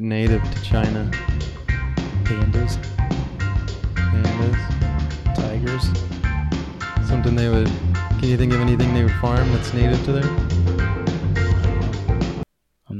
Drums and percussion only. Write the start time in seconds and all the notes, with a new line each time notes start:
0.27 kick, closed hi-hat
0.43 snare
0.56 closed hi-hat
0.71 kick
0.84 snare, closed hi-hat
1.13 snare, closed hi-hat
1.28 kick, snare
1.41 closed hi-hat
1.69 kick, closed hi-hat
1.97 snare, closed hi-hat
2.26 closed hi-hat
2.42 kick
2.54 kick, closed hi-hat
2.71 snare
2.83 closed hi-hat
2.99 kick
3.11 snare, closed hi-hat
3.40 closed hi-hat
3.56 kick, snare
3.68 closed hi-hat
3.84 kick
3.97 closed hi-hat
4.24 snare, closed hi-hat
4.41 snare
4.53 kick, closed hi-hat
4.69 snare
4.82 kick, closed hi-hat
4.98 snare
5.11 closed hi-hat
5.26 kick
5.38 snare, closed hi-hat
5.67 snare, closed hi-hat
5.83 kick, snare
5.95 closed hi-hat
6.11 snare
6.24 kick, closed hi-hat
6.52 snare, closed hi-hat
6.80 closed hi-hat
6.97 kick
7.09 kick, closed hi-hat
7.26 snare
7.38 closed hi-hat
7.54 kick
7.66 snare, closed hi-hat
7.95 closed hi-hat
8.11 kick, snare
8.23 closed hi-hat
8.39 kick
8.52 closed hi-hat
8.68 kick
8.80 snare, closed hi-hat
9.08 kick, closed hi-hat
9.25 snare
9.37 kick, crash, muted conga, low conga
9.53 snare, muted conga
9.66 closed hi-hat
9.81 kick
9.93 snare, closed hi-hat
10.10 high conga
10.22 snare, closed hi-hat, high conga
10.37 kick, snare, low conga
10.50 closed hi-hat
10.66 snare, muted conga
10.79 kick, closed hi-hat, high conga
11.07 snare, closed hi-hat, muted conga, high conga
11.22 high conga
11.35 open hi-hat, low conga
11.52 kick
11.64 kick, closed hi-hat, muted conga, low conga
11.80 snare
11.93 closed hi-hat
12.09 kick
12.21 snare, closed hi-hat
12.37 high conga